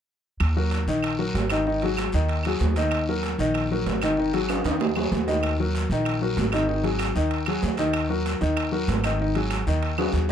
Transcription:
0.40 upright bass D#2, high timbale, long guiro, claves
0.57 grand piano F#3 F#4 A#4
0.71 high timbale, low timbale, short guiro
0.87 upright bass A#1, grand piano D#3 D#4 D#5, short guiro
1.03 high timbale, long guiro, claves
1.19 grand piano F#3 F#4 A#4
1.34 upright bass G#1, high timbale, low timbale, short guiro
1.50 grand piano D#3 D#4 D#5, high timbale, short guiro, claves
1.66 grand piano D#3 D#4 D#5, long guiro
1.82 grand piano F#3 F#4 G#4, high timbale
1.97 high timbale, low timbale, short guiro, claves
2.12 upright bass D#2, grand piano D#3 D#4 D#5, short guiro
2.29 high timbale, long guiro
2.43 grand piano F#3 F#4 G#4, high timbale, claves
2.59 upright bass D#2, low timbale, short guiro
2.76 grand piano D#3 D#4 D#5, high timbale, short guiro
2.91 high timbale, long guiro, claves
3.09 grand piano F#3 F#4 A#4
3.23 high timbale, low timbale, short guiro
3.39 upright bass A#1, grand piano D#3 D#4 D#5, short guiro
3.54 high timbale, long guiro, claves
3.71 grand piano F#3 F#4 A#4
3.86 upright bass G#1, high timbale, low timbale, short guiro
4.02 grand piano D#3 D#4 D#5, high timbale, short guiro, claves
4.17 grand piano D#3 D#4 D#5, long guiro
4.33 grand piano F#3 F#4 G#4, high timbale
4.49 high timbale, short guiro, claves
4.64 upright bass D#2, grand piano D#3 D#4 D#5, high timbale, short guiro
4.80 low timbale, long guiro
4.96 grand piano F#3 F#4 G#4, low timbale, claves
5.12 upright bass D#2, low timbale, short guiro
5.28 grand piano D#3 D#4 D#5, low timbale, short guiro
5.43 high timbale, long guiro, claves
5.60 grand piano F#3 F#4 A#4
5.75 high timbale, low timbale, short guiro
5.90 upright bass A#1, grand piano D#3 D#4 D#5, short guiro
6.05 high timbale, long guiro, claves
6.22 grand piano F#3 F#4 A#4
6.37 upright bass G#1, high timbale, low timbale, short guiro
6.52 grand piano D#3 D#4 D#5, high timbale, short guiro, claves
6.68 grand piano D#3 D#4 D#5, long guiro
6.83 grand piano F#3 F#4 G#4, high timbale
6.99 high timbale, low timbale, short guiro, claves
7.15 upright bass D#2, grand piano D#3 D#4 D#5, short guiro
7.31 high timbale, long guiro
7.46 grand piano F#3 F#4 G#4, high timbale, claves
7.62 upright bass D#2, low timbale, short guiro
7.77 grand piano D#3 D#4 D#5, high timbale, short guiro
7.93 high timbale, long guiro, claves
8.09 grand piano F#3 F#4 A#4
8.26 high timbale, low timbale, short guiro
8.41 upright bass D#2, grand piano D#3 D#4 D#5, short guiro
8.57 high timbale, long guiro, claves
8.72 grand piano F#3 F#4 A#4
8.88 upright bass G#1, high timbale, low timbale, short guiro
9.04 grand piano D#3 D#4 D#5, high timbale, short guiro, claves
9.20 grand piano D#3 D#4 D#5, long guiro
9.35 grand piano F#3 F#4 G#4, high timbale
9.50 high timbale, low timbale, short guiro, claves
9.67 upright bass D#2, grand piano D#3 D#4 D#5, short guiro
9.82 high timbale, long guiro
9.98 grand piano F#3 F#4 G#4, high timbale, claves
10.13 upright bass D#2, short guiro

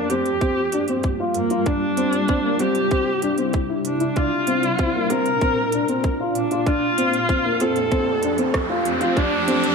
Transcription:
Already playing: ambient pad G2 G3 A#3 F4, viola D4
0.10 grand piano C4, viola G4, closed hi-hat
0.26 closed hi-hat
0.41 grand piano C4, kick, closed hi-hat
0.72 grand piano D4, closed hi-hat
0.88 grand piano C4, closed hi-hat
1.03 kick, closed hi-hat
1.20 grand piano F4
1.34 viola A#3, closed hi-hat
1.50 grand piano F4, closed hi-hat
1.66 ambient pad C3 D4 E4, grand piano D4, viola D4, kick, closed hi-hat
1.97 grand piano C4, closed hi-hat
2.13 closed hi-hat
2.28 grand piano C4, kick, closed hi-hat
2.44 grand piano A#3
2.59 grand piano C4, viola G4, closed hi-hat
2.75 closed hi-hat
2.91 grand piano C4, kick, closed hi-hat
3.22 grand piano D4, closed hi-hat
3.38 grand piano C4, closed hi-hat
3.53 kick, closed hi-hat
3.70 grand piano E4
3.85 viola D4, closed hi-hat
4.00 grand piano E4, closed hi-hat
4.16 ambient pad A#2 A#3 F4, grand piano D4, viola F4, kick, closed hi-hat
4.47 grand piano C4, closed hi-hat
4.63 closed hi-hat
4.79 grand piano C4, kick, closed hi-hat
4.95 grand piano A#3
5.10 grand piano C4, viola A#4, closed hi-hat
5.26 closed hi-hat
5.41 grand piano C4, kick, closed hi-hat
5.72 grand piano D4, closed hi-hat
5.88 grand piano C4, closed hi-hat
6.04 kick, closed hi-hat
6.20 grand piano F4
6.35 viola D4, closed hi-hat
6.51 grand piano F4, closed hi-hat
6.66 ambient pad F2 F3 A3 G4, grand piano D4, viola F4, kick, closed hi-hat, riser
6.98 grand piano C4, closed hi-hat
7.13 closed hi-hat
7.29 grand piano C4, kick, closed hi-hat
7.45 grand piano A#3
7.60 grand piano C4, viola A4, closed hi-hat
7.76 closed hi-hat
7.91 grand piano C4, kick, closed hi-hat
8.23 grand piano D4, closed hi-hat
8.38 grand piano C4, closed hi-hat
8.54 kick, cross-stick, closed hi-hat
8.70 grand piano F4
8.85 viola C4, closed hi-hat
9.01 grand piano F4, closed hi-hat
9.16 ambient pad G2 G3 A#3 F4, grand piano D4, viola D4, kick, closed hi-hat
9.48 grand piano C4, closed hi-hat
9.63 closed hi-hat

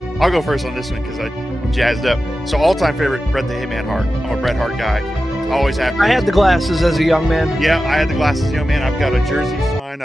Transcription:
Already playing: french horn section F#3 D4, cello section F#4, violin section F#5
0.01 double bass section B1
0.15 double bass section B1, violin section D5, taiko
0.43 double bass section B1, cello section D4, viola section F#4, violin section D5
0.60 double bass section B1, violin section C5
0.75 double bass section B1, violin section D5
0.90 double bass section B1, violin section D5, taiko
1.04 double bass section B1, cello section D4, violin section C5 D5
1.19 double bass section B1, violin section D5
1.35 double bass section B1, violin section D5
1.49 double bass section B1, cello section C4, violin section C5
1.63 double bass section B1, cello section B3, violin section B4 D5, taiko
1.79 double bass section B1, violin section C5
1.93 double bass section B1, cello section D4, violin section D5
1.98 violin section D5
2.08 double bass section B1, violin section D5, taiko
2.22 double bass section B1, viola section B4
2.26 violin section C5
2.37 double bass section B1
2.42 violin section D5
2.52 double bass section B1, cello section E4, viola section A4, violin section D5 E5, taiko
2.81 double bass section B1, cello section D4, viola section B4, violin section D5
2.97 double bass section B1, violin section C5
3.11 double bass section B1, viola section D5, violin section D5
3.26 double bass section B1, violin section D5, taiko
3.41 double bass section B1, cello section B3, violin section B4 C5
3.55 double bass section B1, violin section D5
3.70 double bass section B1, violin section D5
3.84 double bass section B1, cello section A3, violin section A4 C5
3.98 double bass section C2, french horn section G3 E4, cello section C4, violin section C5 E5, viola section E5, taiko
4.13 double bass section C2, violin section D5
4.28 double bass section C2, violin section E5
4.42 double bass section C2, violin section E5, taiko
4.57 double bass section C2, cello section G4, viola section C5, violin section D5
4.61 violin section G5
4.72 double bass section C2, violin section E5
4.86 double bass section C2, viola section B4, violin section E5, taiko
5.16 double bass section C2, cello section E4, viola section C5, violin section E5
5.31 double bass section C2, violin section D5
5.45 double bass section C2, viola section A4, violin section E5
5.60 double bass section C2, violin section E5, taiko
5.75 double bass section C2, cello section E4, viola section G4, violin section D5 E5
5.89 double bass section C2, violin section E5
6.02 double bass section C2, violin section E5
6.17 double bass section C2, cello section D4, violin section D5
6.22 violin section D5
6.34 double bass section C2, cello section C4, viola section C5, violin section C5 E5, taiko
6.49 double bass section C2, violin section D5, taiko low-mid
6.63 double bass section C2, cello section E4, violin section E5, taiko low-mid
6.77 double bass section C2, violin section E5, taiko
6.93 double bass section C2, viola section A4, violin section D5
7.08 double bass section C2, violin section E5
7.22 double bass section C2, cello section F#4, violin section E5 F#5, taiko
7.40 taiko low-mid
7.50 double bass section C2, cello section E4, viola section G4, violin section E5
7.67 double bass section C2, violin section D5, taiko low-mid
7.82 double bass section C2, viola section F#4, violin section E5
7.95 double bass section C2, violin section E5, taiko
8.11 double bass section C2, cello section C4, viola section G4, violin section C5 D5, taiko low-mid
8.25 double bass section C2, violin section E5, taiko low-mid
8.41 double bass section C2, viola section A4, violin section E5, taiko low-mid
8.53 double bass section C2, violin section D5, taiko low
8.68 double bass section B1, french horn section F#3 D4, cello section D4, viola section B4, violin section D5, taiko
8.84 double bass section B1, violin section C5, taiko low-mid
8.98 double bass section B1, cello section F#4, violin section D5 F#5, taiko low-mid
9.12 double bass section B1, violin section D5, taiko
9.27 double bass section B1, violin section C5, viola section D5
9.42 double bass section B1, violin section D5
9.56 double bass section B1, cello section A4, violin section D5 A5, viola section E5, taiko
9.73 taiko low-mid

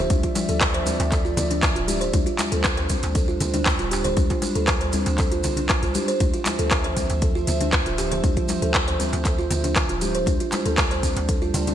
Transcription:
Already playing: analog synth pad F3 E5
0.10 808-style bass D2, kalimba D4, analog synth pad D5, kick, closed hi-hat, high conga, maracas
0.23 kalimba F4, kick, closed hi-hat, maracas
0.35 open hi-hat, djembe slap, high conga, maracas
0.49 808-style bass D2, kalimba A4, closed hi-hat, maracas
0.61 kick, cross-stick, clap, closed hi-hat, maracas
0.74 kalimba C5, closed hi-hat, djembe tone, maracas
0.86 kalimba C4, open hi-hat, high conga, djembe tone, djembe bass, maracas
1.00 808-style bass D2, closed hi-hat, djembe slap, maracas
1.12 kalimba A4, kick, clap, closed hi-hat, maracas
1.25 kalimba F4, maracas
1.37 808-style bass D2, open hi-hat, djembe tone, low conga, maracas
1.50 kalimba D4, closed hi-hat, low conga, maracas
1.63 kick, cross-stick, clap, closed hi-hat, maracas
1.76 808-style bass D1, kalimba F4, closed hi-hat, maracas
1.88 kalimba G4, open hi-hat, high conga, maracas
2.01 kalimba C5, closed hi-hat, maracas
2.13 808-style bass D2, analog synth pad G3 D4 C5, kalimba D4, kick, closed hi-hat, high conga, maracas
2.26 kalimba F4, closed hi-hat, maracas
2.39 clap, open hi-hat, djembe slap, high conga, maracas
2.52 808-style bass D2, kalimba A4, closed hi-hat, maracas
2.64 kick, cross-stick, clap, closed hi-hat, maracas
2.77 kalimba C5, closed hi-hat, djembe tone, maracas
2.89 kalimba C4, kick, open hi-hat, high conga, djembe tone, djembe bass, maracas
3.03 808-style bass D2, closed hi-hat, djembe slap, maracas
3.15 kalimba A4, kick, closed hi-hat, maracas
3.28 kalimba F4, maracas
3.40 808-style bass D2, open hi-hat, djembe tone, low conga, maracas
3.54 kalimba D4, closed hi-hat, high conga, low conga, maracas
3.66 kick, cross-stick, clap, closed hi-hat, djembe tone, maracas
3.79 808-style bass D1, kalimba F4, closed hi-hat, maracas
3.91 kalimba G4, open hi-hat, djembe slap, maracas
4.04 kalimba C5, closed hi-hat, djembe tone, low conga, maracas
4.17 808-style bass D2, kalimba D4, kick, closed hi-hat, high conga, maracas
4.30 kalimba F4, kick, closed hi-hat, djembe slap, maracas
4.42 open hi-hat, djembe slap, high conga, maracas
4.55 808-style bass D2, kalimba A4, closed hi-hat, maracas
4.68 kick, cross-stick, clap, closed hi-hat, maracas
4.81 kalimba C5, closed hi-hat, djembe tone, maracas
4.93 kalimba C4, open hi-hat, djembe tone, high conga, djembe bass, maracas
5.06 808-style bass D2, closed hi-hat, djembe slap, maracas
5.18 kalimba A4, kick, clap, closed hi-hat, maracas
5.32 kalimba F4, closed hi-hat, maracas
5.44 808-style bass C2, open hi-hat, djembe tone, low conga, maracas
5.57 kalimba D4, closed hi-hat, low conga, maracas
5.69 kick, cross-stick, clap, closed hi-hat, maracas
5.83 808-style bass C2, kalimba F4, closed hi-hat, maracas
5.94 kalimba G4, open hi-hat, high conga, maracas
6.08 kalimba C5, closed hi-hat, maracas
6.20 808-style bass D2, analog synth pad F3 E5, kalimba D4, kick, closed hi-hat, high conga, maracas
6.34 kalimba F4, closed hi-hat, maracas
6.46 clap, open hi-hat, djembe slap, high conga, maracas
6.59 808-style bass D2, kalimba A4, closed hi-hat, maracas
6.71 kick, cross-stick, clap, closed hi-hat, maracas
6.84 kalimba C5, closed hi-hat, djembe tone, maracas
6.97 kalimba C4, kick, open hi-hat, djembe tone, high conga, djembe bass, maracas
7.10 808-style bass D2, closed hi-hat, djembe slap, maracas
7.22 kalimba A4, kick, closed hi-hat, maracas
7.35 kalimba F4, maracas
7.47 808-style bass D2, open hi-hat, djembe tone, low conga, maracas
7.61 kalimba D4, closed hi-hat, high conga, low conga, maracas
7.72 kick, cross-stick, clap, closed hi-hat, djembe tone, maracas
7.86 808-style bass D1, kalimba F4, closed hi-hat, maracas
7.98 kalimba G4, open hi-hat, djembe slap, maracas
8.11 kalimba C5, closed hi-hat, djembe tone, low conga, maracas
8.24 808-style bass D2, kalimba D4, kick, closed hi-hat, high conga, maracas
8.37 kalimba F4, kick, closed hi-hat, maracas
8.48 open hi-hat, djembe slap, high conga, maracas
8.62 808-style bass D2, kalimba A4, closed hi-hat, maracas
8.74 kick, cross-stick, clap, closed hi-hat, maracas
8.88 kalimba C5, closed hi-hat, djembe tone, maracas
8.99 kalimba C4, open hi-hat, high conga, djembe tone, djembe bass, maracas
9.13 808-style bass D2, closed hi-hat, djembe slap, maracas
9.25 kalimba A4, kick, clap, closed hi-hat, maracas
9.38 kalimba F4, maracas
9.50 808-style bass D2, open hi-hat, djembe tone, low conga, maracas
9.64 kalimba D4, closed hi-hat, low conga, maracas
9.76 kick, cross-stick, clap, closed hi-hat, maracas
9.89 808-style bass D1, kalimba F4, closed hi-hat, maracas
10.01 kalimba G4, open hi-hat, high conga, maracas
10.14 kalimba C5, closed hi-hat, maracas
10.26 808-style bass D2, analog synth pad G3 D4, kalimba D4, kick, closed hi-hat, high conga, maracas
10.40 kalimba F4, closed hi-hat, maracas
10.52 clap, open hi-hat, djembe slap, high conga, maracas
10.66 808-style bass D2, kalimba A4, closed hi-hat, maracas
10.78 kick, cross-stick, clap, closed hi-hat, maracas
10.90 kalimba C5, closed hi-hat, djembe tone, maracas
11.02 kalimba C4, kick, open hi-hat, djembe tone, high conga, djembe bass, maracas
11.16 808-style bass D2, closed hi-hat, djembe slap, maracas
11.28 kalimba A4, kick, closed hi-hat, maracas
11.42 kalimba F4, maracas
11.54 808-style bass D2, open hi-hat, djembe tone, low conga, maracas
11.67 kalimba D4, closed hi-hat, high conga, low conga, maracas

